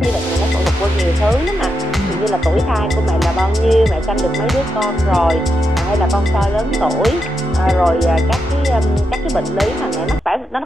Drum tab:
SH |xxxxxxxxxxxxxxxx|xxxxxxxxxxxxxxxx|xxxxxxxxxxxxxxxx|xxxxxxxxxxxxxxxx|
CL |x--x--x--x--x--x|--x--x--x--x--x-|-x--x--x--x--x--|x--x--x--x--x--x|
CP |----x-------x---|----x-------x---|----x-------x---|----x-------x---|
BD |o---o---o---o---|o---o---o---o---|o---o---o---o---|o---o---o---o---|